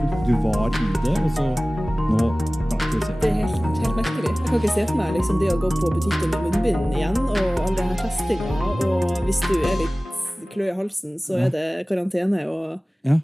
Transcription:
Already playing: 808-style bass D#1, synth pluck D#3, analog synth pad D#3 A#3 F#4 A#4, celesta F5
0.12 808-style bass A#1, synth pluck F#3, celesta F#5
0.22 808-style bass D#1
0.33 synth pluck D#3, celesta G#5
0.43 808-style bass F#1
0.53 808-style bass D#1, synth pluck A#3, celesta C6, closed hi-hat
0.74 synth pluck D#3, clap
0.95 808-style bass C#1, celesta A#5, cross-stick, closed hi-hat
1.05 closed hi-hat
1.15 synth pluck D#3, celesta G#5, closed hi-hat
1.36 synth pluck D#5, celesta F#5, closed hi-hat
1.57 808-style bass A#1, synth pluck D#3, celesta G#5, closed hi-hat
1.72 808-style bass C#1
1.77 synth pluck F#3
1.88 808-style bass D#1, celesta A#5
1.98 synth pluck D#3, celesta C6
2.09 808-style bass A#2
2.19 808-style bass D#2, synth pluck A#3, closed hi-hat
2.29 celesta A#5
2.40 synth pluck D#3, closed hi-hat
2.47 808-style bass A#1, closed hi-hat
2.53 closed hi-hat
2.60 808-style bass D#1
2.71 closed hi-hat
2.81 synth pluck D#3, celesta C6, clap
2.91 808-style bass A#1, closed hi-hat
3.02 synth pluck D#5, cross-stick, closed hi-hat
3.07 808-style bass D#1
3.22 808-style bass D#1, synth pluck D#3, analog synth pad C4, celesta F#5, closed hi-hat
3.43 808-style bass D#2, synth pluck F#3, celesta G#5
3.54 808-style bass D#2
3.64 synth pluck D#3, celesta A#5
3.74 808-style bass F#2
3.84 808-style bass D#1, synth pluck A#3, celesta C#6, closed hi-hat
4.05 synth pluck D#3, clap
4.26 808-style bass D#2, celesta C6, cross-stick, closed hi-hat
4.36 closed hi-hat
4.46 synth pluck D#3, celesta A#5, closed hi-hat
4.67 synth pluck D#5, celesta G#5, closed hi-hat
4.88 synth pluck D#3, celesta A#5, closed hi-hat
5.09 synth pluck F#3
5.19 808-style bass A#1, celesta C6
5.29 synth pluck D#3, celesta C#6
5.40 808-style bass F#2
5.50 808-style bass D#1, synth pluck A#3, closed hi-hat
5.61 celesta D#6
5.71 synth pluck D#3, celesta C#6, closed hi-hat
5.76 closed hi-hat
5.81 808-style bass D#2, closed hi-hat
5.86 closed hi-hat
5.91 808-style bass D#2
6.02 closed hi-hat
6.12 synth pluck D#3, celesta C6, clap
6.22 808-style bass A#1, closed hi-hat
6.33 synth pluck D#5, celesta A#5, cross-stick, closed hi-hat
6.38 808-style bass D#2
6.53 808-style bass F1, synth pluck F3, analog synth pad F3 C4 G#4 C5, celesta F5, closed hi-hat
6.74 808-style bass C2, synth pluck G#3, celesta F#5
6.84 808-style bass F1
6.95 synth pluck F3, celesta G#5
7.05 808-style bass G#1
7.15 808-style bass F1, synth pluck C4, celesta C6, closed hi-hat
7.36 synth pluck F3, clap
7.56 808-style bass D#1, celesta A#5, cross-stick, closed hi-hat
7.67 closed hi-hat
7.78 synth pluck F3, celesta G#5, closed hi-hat
7.98 synth pluck F5, celesta F#5, closed hi-hat
8.18 808-style bass C2, synth pluck F3, celesta G#5, closed hi-hat
8.35 808-style bass D#1
8.40 synth pluck G#3
8.50 808-style bass F1, celesta A#5
8.61 synth pluck F3, celesta C6
8.71 808-style bass C3
8.81 808-style bass F2, synth pluck C4, closed hi-hat
8.92 celesta A#5
9.02 synth pluck F3, closed hi-hat
9.09 808-style bass C2, closed hi-hat
9.15 closed hi-hat
9.22 808-style bass F1
9.33 closed hi-hat
9.43 synth pluck F3, celesta C6, clap
9.53 808-style bass C2, closed hi-hat
9.64 808-style bass F1, analog synth pad F3 C4 G#4 C5, synth pluck F3 G#3 C4 F4, celesta C6, crash

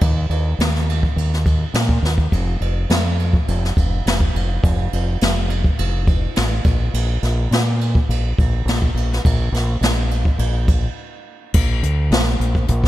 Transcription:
0.01 fingered electric bass D#2, kick, ride
0.30 fingered electric bass D#2, ride
0.59 fingered electric bass D#2, snare, ride
0.75 snare
0.89 ride
1.03 kick
1.16 fingered electric bass D#2, ride
1.33 snare
1.46 kick, ride
1.74 fingered electric bass A#2, snare, ride
1.89 kick
2.02 fingered electric bass D#2, snare
2.18 kick
2.32 fingered electric bass F1, kick, ride
2.60 fingered electric bass F1, ride
2.90 fingered electric bass F2, snare, ride
3.19 ride
3.33 kick
3.48 fingered electric bass F1, ride
3.65 snare
3.77 fingered electric bass F1, kick, ride
4.06 fingered electric bass F1, snare, ride
4.20 kick
4.34 fingered electric bass F1, ride
4.63 fingered electric bass F1, kick, ride
4.93 fingered electric bass F1, ride
5.21 fingered electric bass F1, snare, ride
5.50 ride
5.64 kick
5.79 fingered electric bass F1, ride
6.07 kick, ride
6.36 fingered electric bass A1, snare, ride
6.64 fingered electric bass A#1, kick, ride
6.94 fingered electric bass A#1, ride
7.23 fingered electric bass A#1, snare, ride
7.51 fingered electric bass A#2, snare, ride
7.81 ride
7.95 kick
8.09 fingered electric bass A#1, ride
8.38 fingered electric bass A#1, kick, ride
8.65 fingered electric bass A#1, snare, ride
8.82 kick
8.94 fingered electric bass A#1, ride
9.13 snare
9.25 fingered electric bass A#1, kick, ride
9.52 fingered electric bass A#1, snare, ride
9.81 fingered electric bass A#1, snare, ride
10.11 ride
10.25 kick
10.38 fingered electric bass A#1, ride
10.68 kick, ride
11.54 fingered electric bass A#1, kick, crash
11.83 fingered electric bass D2, closed hi-hat
12.11 fingered electric bass A#1, snare, closed hi-hat
12.40 fingered electric bass A#1, closed hi-hat
12.55 kick
12.68 fingered electric bass A#1, kick, closed hi-hat
12.84 kick, snare

